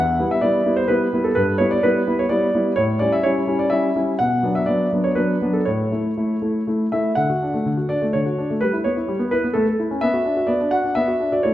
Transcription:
0.00 0.18 E2 soft
0.00 0.27 F#5 medium
0.19 0.36 G3 soft
0.19 0.36 B3 soft
0.19 0.37 E4 soft
0.31 0.43 E5 medium
0.41 0.59 G3 soft
0.41 0.59 B3 soft
0.41 0.60 E4 soft
0.41 0.73 D5 medium
0.66 0.83 G3 soft
0.66 0.83 B3 soft
0.66 0.83 E4 soft
0.77 0.89 C5 medium
0.88 1.06 G3 soft
0.88 1.06 B3 soft
0.88 1.06 E4 soft
0.88 1.20 B4 medium
1.13 1.30 G3 soft
1.13 1.30 B3 soft
1.13 1.30 E4 soft
1.24 1.36 A4 soft
1.35 1.59 G2 soft
1.35 1.57 B4 medium
1.58 1.76 G3 soft
1.58 1.77 B3 soft
1.58 1.77 E4 soft
1.58 1.71 C#5 medium
1.71 1.83 D5 medium
1.83 2.00 G3 soft
1.83 2.01 B3 soft
1.83 2.01 E4 soft
1.83 2.15 B4 medium
2.07 2.24 G3 soft
2.07 2.24 B3 soft
2.07 2.24 E4 soft
2.19 2.30 C#5 medium
2.29 2.47 G3 soft
2.29 2.48 B3 soft
2.29 2.48 E4 soft
2.29 2.73 D5 medium
2.55 2.71 G3 soft
2.55 2.71 B3 soft
2.55 2.71 E4 soft
2.76 3.00 A2 soft
2.76 2.98 C#5 medium
2.99 3.17 G3 soft
2.99 3.18 C#4 soft
2.99 3.18 E4 soft
2.99 3.12 D5 medium
3.12 3.24 E5 medium
3.23 3.42 G3 soft
3.23 3.42 C#4 soft
3.23 3.42 E4 soft
3.23 3.56 C#5 medium
3.47 3.64 G3 soft
3.47 3.65 C#4 soft
3.47 3.65 E4 soft
3.59 3.71 D5 medium
3.70 3.88 G3 soft
3.70 3.89 C#4 soft
3.70 3.89 E4 soft
3.70 3.99 E5 medium
3.96 4.13 G3 soft
3.96 4.13 C#4 soft
3.96 4.13 E4 soft
4.19 4.43 B2 soft
4.19 4.52 F#5 medium
4.43 4.61 F#3 soft
4.43 4.61 B3 soft
4.43 4.61 D4 soft
4.55 4.68 E5 medium
4.66 4.85 F#3 soft
4.66 4.86 B3 soft
4.66 4.86 D4 soft
4.66 4.89 D5 medium
4.93 5.10 F#3 soft
4.93 5.10 B3 soft
4.93 5.11 D4 soft
5.04 5.17 C#5 medium
5.15 5.34 F#3 soft
5.15 5.35 B3 soft
5.15 5.35 D4 soft
5.15 5.49 B4 medium
5.42 5.60 F#3 soft
5.42 5.60 B3 soft
5.42 5.60 D4 soft
5.53 5.66 A4 soft
5.65 5.91 A2 soft
5.65 6.67 C#5 soft
5.92 6.10 A3 soft
5.92 6.10 E4 soft
6.17 6.35 A3 soft
6.17 6.36 E4 soft
6.42 6.60 A3 soft
6.42 6.61 E4 soft
6.67 6.85 A3 soft
6.67 6.86 E4 soft
6.92 7.10 A3 soft
6.92 7.11 E4 soft
6.92 7.17 E5 medium
7.15 7.29 D3 soft
7.15 7.89 F#5 medium
7.30 7.42 F#4 soft
7.42 7.55 D4 soft
7.54 7.66 A3 soft
7.65 7.77 D3 soft
7.77 7.90 F#4 soft
7.89 8.02 D4 soft
7.89 8.04 D5 medium
8.02 8.14 A3 soft
8.13 8.26 D3 soft
8.13 8.61 C#5 medium
8.26 8.38 F#4 soft
8.38 8.50 D4 soft
8.50 8.62 A3 soft
8.61 8.73 G3 soft
8.61 8.75 B4 medium
8.73 8.86 E4 soft
8.84 8.97 B3 soft
8.84 9.27 C#5 medium
8.97 9.09 E4 soft
9.08 9.20 G3 soft
9.19 9.32 B3 soft
9.31 9.44 E4 soft
9.31 9.45 B4 medium
9.44 9.55 B3 soft
9.53 9.66 A3 soft
9.53 9.65 A4 medium
9.67 9.79 A4 soft
9.80 9.91 E4 soft
9.91 10.02 C#4 soft
10.01 10.14 B3 soft
10.01 10.48 E5 medium
10.13 10.26 F#4 soft
10.25 10.37 D4 soft
10.37 10.49 F#4 soft
10.47 10.60 B3 soft
10.47 10.71 D5 medium
10.61 10.73 D4 soft
10.71 10.85 F#4 soft
10.71 10.96 F#5 medium
10.84 10.97 D4 soft
10.95 11.08 B3 soft
10.95 11.32 E5 medium
11.08 11.21 F#4 soft
11.20 11.33 D4 soft
11.32 11.45 F#4 soft
11.32 11.45 D5 soft
11.43 11.53 A3 soft
11.43 11.53 E4 soft
11.43 11.53 A4 soft
11.43 11.53 C#5 medium

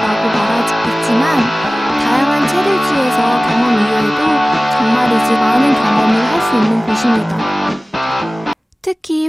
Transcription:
0.00 0.30 A2 loud
0.00 0.31 E3 loud
0.00 0.32 A3 loud
0.00 0.32 C#4 loud
0.00 0.33 E4 loud
0.06 0.81 A1 loud
0.06 kick medium
0.31 0.57 A2 medium
0.31 0.58 E3 medium
0.31 0.59 A3 loud
0.31 0.59 C#4 medium
0.31 0.59 E4 medium
0.31 snare loud
0.31 open hi-hat medium
0.58 0.82 A2 medium
0.58 0.84 E3 medium
0.58 0.84 A3 medium
0.58 0.84 C#4 medium
0.58 0.85 E4 loud
0.83 1.64 A1 medium
0.83 1.35 A2 loud
0.83 1.36 E3 loud
0.83 1.36 A3 loud
0.83 1.36 C#4 loud
0.83 1.38 E4 loud
0.83 kick loud
0.83 open hi-hat medium
1.36 1.63 A2 medium
1.36 1.64 E3 medium
1.36 1.64 A3 medium
1.36 1.64 C#4 medium
1.36 1.66 E4 loud
1.36 snare loud
1.36 open hi-hat medium
1.64 1.89 C#2 medium
1.64 1.89 A2 medium
1.64 1.89 E3 medium
1.64 1.89 A3 medium
1.64 1.90 C#4 medium
1.64 1.90 E4 loud
1.64 kick medium
1.89 2.15 D2 loud
1.89 2.41 D3 loud
1.89 2.42 A3 loud
1.89 2.42 D4 loud
1.89 2.43 F#4 loud
1.89 kick loud
1.89 crash loud
2.04 snare soft
2.16 2.92 D2 medium
2.16 kick loud
2.42 2.67 D3 medium
2.42 2.67 A3 medium
2.42 2.67 D4 medium
2.42 2.68 F#4 loud
2.42 snare loud
2.42 open hi-hat medium
2.67 2.93 D3 medium
2.67 2.94 A3 medium
2.67 2.94 D4 medium
2.67 2.94 F#4 medium
2.94 3.70 A1 medium
2.94 3.46 D3 loud
2.94 3.48 A3 loud
2.94 3.47 D4 loud
2.94 3.47 F#4 loud
2.94 kick loud
2.94 open hi-hat medium
3.47 3.73 D3 medium
3.47 3.74 A3 medium
3.47 3.74 D4 medium
3.47 3.75 F#4 loud
3.47 snare loud
3.47 open hi-hat medium
3.74 3.99 D2 loud
3.74 3.98 D3 loud
3.74 3.98 A3 medium
3.74 3.99 D4 medium
3.74 3.99 F#4 loud
3.74 kick medium
3.99 4.52 D3 medium
3.99 4.13 D3 loud
3.99 4.53 A3 loud
3.99 4.53 D4 loud
3.99 4.53 F#4 loud
3.99 kick loud
3.99 open hi-hat medium
4.15 snare soft
4.26 5.01 D2 loud
4.26 kick loud
4.52 4.79 D3 medium
4.52 4.79 A3 medium
4.52 4.80 D4 medium
4.52 4.80 F#4 medium
4.52 snare loud
4.52 open hi-hat medium
4.80 5.04 D3 medium
4.80 5.05 A3 medium
4.80 5.05 D4 medium
4.80 5.06 F#4 medium
5.05 5.86 D2 medium
5.05 5.55 D3 loud
5.05 5.57 A3 loud
5.05 5.56 D4 loud
5.05 5.57 F#4 loud
5.05 kick loud
5.05 open hi-hat medium
5.57 5.82 D3 medium
5.57 5.83 A3 medium
5.57 5.84 D4 loud
5.57 5.84 F#4 loud
5.57 snare medium
5.72 snare medium
5.84 6.09 A#1 medium
5.84 6.09 D3 medium
5.84 6.08 A3 loud
5.84 6.09 D4 medium
5.84 6.09 F#4 medium
5.84 snare medium
5.97 snare loud
6.08 6.34 A1 loud
6.08 6.35 A2 medium
6.08 6.36 E3 loud
6.08 6.35 A3 loud
6.08 kick loud
6.08 crash loud
6.35 6.61 G1 medium
6.35 6.62 G2 loud
6.35 6.62 D3 loud
6.35 6.63 G3 loud
6.35 kick loud
6.50 snare soft
6.62 6.87 A1 medium
6.62 6.84 A2 medium
6.62 6.85 E3 medium
6.62 snare loud
6.62 open hi-hat medium
6.88 7.13 D2 medium
6.88 7.14 D3 medium
6.88 7.15 A3 medium
6.88 7.15 D4 medium
6.88 kick loud
7.14 7.40 A1 medium
7.14 7.36 A2 medium
7.14 7.37 E3 medium
7.14 kick loud
7.14 open hi-hat medium
7.39 7.66 G1 medium
7.39 7.66 G2 medium
7.39 7.67 D3 loud
7.39 7.67 G3 loud
7.67 muted distorted electric guitar stroke medium
7.67 muted picked electric bass stroke soft
7.67 snare loud
7.67 open hi-hat medium
7.94 8.19 C2 loud
7.94 8.20 C3 medium
7.94 8.20 G3 loud
7.94 8.20 C4 loud
7.94 kick loud
8.08 snare soft
8.19 8.45 A1 medium
8.19 8.42 A2 medium
8.19 8.42 E3 medium
8.19 kick medium
8.19 open hi-hat medium
8.46 8.53 G1 medium
8.46 8.53 G2 loud
8.46 8.53 D3 loud
8.46 8.53 G3 loud

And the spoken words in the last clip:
라고 말하겠지만 다양한 체류지에서 경험 이외에도 정말이지 많은 경험을 할수 있는 곳입니다. 특히